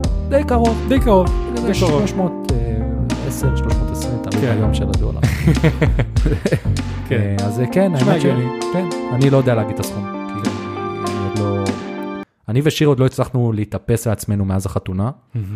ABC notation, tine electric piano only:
X:1
M:4/4
L:1/8
Q:"Swing 16ths" 1/4=98
K:Fmix
V:1 name="Tine electric piano"
G, D F G F D G, D | B, C E B E C B, C | z8 | B, C F A F C B, C |
G, D F G F D G, D |]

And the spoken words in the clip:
די קרוב. די קרוב, די קרוב. 310, 320, תלוי כן. ביום של הדולר. כן. אה, אז אה, כן, האמת ש... כן, אני לא יודע להגיד את הסכום, כי כן. אני עוד לא... אני ושיר עוד לא הצלחנו להתאפס לעצמנו מאז החתונה.